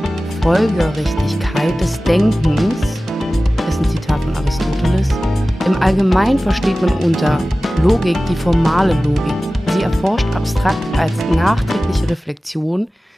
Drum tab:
RD |xx-xxx-xxx-xxx-x|xx-xxx-xxx-xxx-x|xx-xxx-xxx-xxx-x|xx-xxx-xxx-xxx-x|
HH |--p---p---p---p-|--p---p---p---p-|--p---p---p---p-|--p---p---p---p-|
SD |----o--o----o-o-|----oo-o----o-o-|----oo------o-o-|----oo-o----o-o-|
BD |---o--o-o--o--o-|o--o--o----o--o-|o--o--o-o--o--o-|o--o--o----o--o-|

RD |xx-xxx-xxx-xxx-x|xx-xxx-xxx-xxx-x|
HH |--p---p---p---p-|--p---p---p---p-|
SD |----oo------o---|----oo-o----o---|
BD |---o--o-o--o--o-|o--o--o----o--o-|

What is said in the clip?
Folgerichtigkeit des Denkens, ist ein Zitat von Aristoteles. Im Allgemeinen versteht man unter Logik die formale Logik. Sie erforscht abstrakt als nachträgliche Reflexion